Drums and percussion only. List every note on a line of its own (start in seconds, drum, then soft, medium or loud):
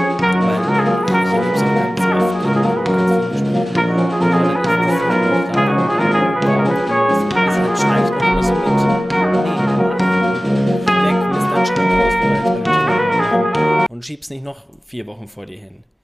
0.09 snare soft
0.19 kick medium
0.40 snare soft
0.51 snare soft
0.62 snare soft
0.73 snare soft
0.84 snare soft
1.08 kick loud
1.29 snare soft
1.41 snare soft
1.53 snare soft
1.65 snare soft
1.75 snare soft
1.97 kick loud
2.19 snare soft
2.30 snare soft
2.41 snare soft
2.52 snare soft
2.62 snare soft
2.86 kick medium
2.97 snare soft
3.10 snare soft
3.21 snare soft
3.31 snare soft
3.44 snare soft
3.53 snare soft
3.65 snare soft
3.75 kick medium
3.97 snare soft
4.09 snare soft
4.20 snare soft
4.31 snare soft
4.43 snare soft
4.64 kick medium
4.87 snare soft
4.98 snare soft
5.09 snare soft
5.21 snare soft
5.33 snare soft
5.54 kick medium
5.77 snare soft
5.88 snare soft
5.99 snare soft
6.10 snare soft
6.42 kick medium
6.64 snare soft
6.75 snare soft
6.86 snare soft
7.08 snare soft
7.19 snare soft
7.31 kick loud
7.52 snare soft
7.62 snare soft
7.73 snare soft
7.85 snare soft
7.96 snare soft
8.20 kick medium
8.41 snare soft
8.54 snare soft
8.65 snare soft
8.77 snare soft
8.88 snare soft
9.10 kick loud
9.32 snare soft
9.45 snare soft
9.55 snare soft
9.67 snare soft
9.99 kick medium
10.11 snare soft
10.22 snare soft
10.33 snare soft
10.44 snare soft
10.54 snare soft
10.66 snare soft
10.88 kick loud
10.98 snare soft
11.09 snare soft
11.32 snare soft
11.43 snare soft
11.54 snare soft
11.76 kick medium
11.88 snare soft
11.99 snare soft
12.20 snare soft
12.34 snare soft
12.44 snare soft
12.65 kick medium
12.77 snare soft
12.88 snare soft
13.11 snare soft
13.22 snare soft
13.55 kick loud
13.78 snare soft